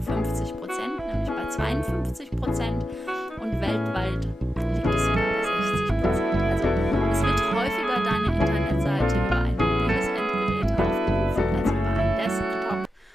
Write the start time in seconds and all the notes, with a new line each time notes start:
Already playing: A3 D4 G#4 C#5
0.07 A1 B3 C#4 E4 G4
0.17 G#4
0.54 muted fingered electric bass stroke
0.69 F#4
0.99 E4, muted fingered electric bass stroke
1.14 G#1
1.26 B3 C#4 E4 G#4
1.44 muted fingered electric bass stroke
1.58 C#2 A3
1.88 B1
2.32 A#1
2.45 A1 B3 C#4 E4 G#4
2.92 muted fingered electric bass stroke
3.07 F#4
3.30 D#4
3.37 E4, muted fingered electric bass stroke
3.52 B1
3.64 A2 B3 C#4 E4 G#4
3.96 A1
4.41 B1
4.56 A#1 E4
4.83 A1 E3 G#3 B3 C#4 E4 G#4, low conga
5.14 A4, muted conga, high conga
5.30 muted fingered electric bass stroke
5.45 G#4
5.59 high conga
5.74 muted fingered electric bass stroke, muted conga, high conga, low conga
5.89 G#1 E4
6.02 E1 A3 B3 D4 E4 F#4 A4, high conga
6.20 muted fingered electric bass stroke
6.32 F#1, muted conga, high conga
6.62 E1 B3 D4 F#4 A4, muted conga
6.77 high conga
6.91 F#1 A3 C#4 E4 F#4, muted conga
7.01 G#4
7.21 G#4, muted conga, low conga
7.51 A4, muted conga, high conga
7.67 muted fingered electric bass stroke
7.84 G#4
7.96 high conga
8.11 muted fingered electric bass stroke, high conga, low conga
8.26 E1 E4
8.39 C#2 B3 C#4 E4 G#4, muted conga, high conga
8.70 C#2, high conga
8.85 C#3
8.98 A#1 C4 D4 F4 A4
9.15 high conga
9.29 A#1 F4, muted conga
9.58 A1 B3 C#4 E4 G#4, low conga
9.89 A4, muted conga, high conga
10.04 muted fingered electric bass stroke
10.18 G#4, muted conga
10.34 high conga
10.48 muted fingered electric bass stroke, muted conga, high conga, low conga
10.62 G#1 E4
10.77 E1 B3 D4 E4 F#4 A4 B4, muted conga, high conga
10.93 muted fingered electric bass stroke
11.07 F#1, muted conga, high conga
11.35 E1 B3 D4 F#4 A4, muted conga
11.52 high conga
11.64 F#1 A3 C#4 E4 G#4 A4, muted conga
11.96 E4, muted conga, low conga
12.26 F#4, high conga
12.40 muted fingered electric bass stroke
12.55 muted conga
12.71 high conga